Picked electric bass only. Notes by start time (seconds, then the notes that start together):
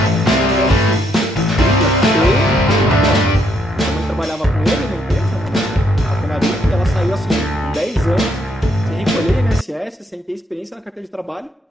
0.05 A1
0.27 C2
0.70 A1
1.35 A1
1.58 C2
2.02 A1
2.24 C2
2.68 G1
2.90 D2
3.12 G2
3.34 A1
3.56 A1
3.77 D2
4.22 muted picked electric bass stroke
4.44 A1
4.66 C2
5.10 A1
5.31 A1
5.54 A1
5.76 G1
5.98 A1
6.20 E2
6.41 A1
6.64 D#2
6.86 A1
7.08 A1
7.30 D2
7.74 muted picked electric bass stroke
7.96 A1
8.19 C2
8.63 A1
8.85 A1
9.06 A1
9.29 G1
9.51 A1